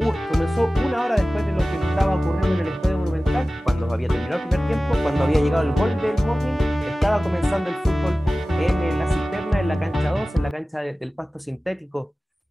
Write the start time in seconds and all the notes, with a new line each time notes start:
Already playing: D2 D3 A3 E4 A4
0.13 D2 A2 D4 F#4 G4 A4, closed hi-hat
0.33 E2 E3, kick, cross-stick, closed hi-hat
0.56 D2 A2, closed hi-hat
0.75 A3 D4 F#4 A4, kick, closed hi-hat
0.98 D4 F#4 A4, closed hi-hat
1.17 D2 D3 F#3 A3 D4 E4, kick, closed hi-hat
1.38 D2 A2, closed hi-hat
1.59 A3 D4 F#4 A4, kick, open hi-hat
1.81 D2 E2 A2 E3 D4 F#4 A4
2.00 D2 D3, kick, cross-stick, closed hi-hat
2.22 D2 A2, closed hi-hat
2.42 F#2 F#3 A3 D4 F#4 A4, kick, closed hi-hat
2.64 D2 A2 D4 F#4 A4, closed hi-hat
2.83 D2 D3, kick, closed hi-hat
3.06 D2 A2, closed hi-hat
3.26 D2 D3 A3 D4 F#4 A4, kick, open hi-hat
3.47 D2 A2 D4 F#4 A4, closed hi-hat
3.68 E2 E3, kick, cross-stick, closed hi-hat
3.90 D2 A2, closed hi-hat
4.09 A3 B3 D4 F#4 A4, kick, closed hi-hat
4.32 D4 F#4 A4, closed hi-hat
4.51 D2 D3 A3 C#4 F#4, kick, closed hi-hat
4.73 D2 A2, closed hi-hat
4.92 A3 D4 F#4 A4, kick, open hi-hat
5.15 D2 E2 A2 E3 D4 F#4 A4
5.34 D2 D3 B3, kick, cross-stick, closed hi-hat
5.57 D2 A2, closed hi-hat
5.76 F#2 F#3 A3 C#4 D4 F#4 A4, kick, closed hi-hat
5.98 D2 A2 D4 F#4 A4
6.17 D2 D3 D4, kick, cross-stick, closed hi-hat
6.40 D2 A2, closed hi-hat
6.59 D2 D3 A3 D4 F#4 A4, kick, closed hi-hat
6.81 D2 A2 D4 F#4 A4, closed hi-hat
7.02 E2 E3 E4, kick, cross-stick, closed hi-hat
7.23 D2 A2, closed hi-hat
7.42 A3 D4 F#4 A4, kick, closed hi-hat
7.65 D4 F#4 A4
7.85 D2 D3 F#3 A3 D4 E4, kick, closed hi-hat
8.06 D2 A2, closed hi-hat
8.26 A3 D4 F#4 A4, kick, open hi-hat
8.49 D2 E2 A2 E3 D4 F#4 A4
8.68 D2 D3, kick, cross-stick, closed hi-hat
8.90 D2 A2, closed hi-hat
9.10 A3 D4 F#4 A4, kick, closed hi-hat
9.32 D2 A2 D4 F#4 A4, closed hi-hat
9.52 F#2 F#3, kick, high tom
9.74 D2 A2, high tom
9.93 D2 D3 A3 D4 F#4 A4, mid tom
10.15 D2 A2 D4 F#4 A4, mid tom
10.36 D2 D3, kick, mid tom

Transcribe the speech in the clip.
comenzó una hora después de lo que estaba ocurriendo en el Estadio Monumental, cuando había terminado el primer tiempo, cuando había llegado el gol del Morning, estaba comenzando el fútbol en eh, la cisterna, en la cancha 2, en la cancha del pasto sintético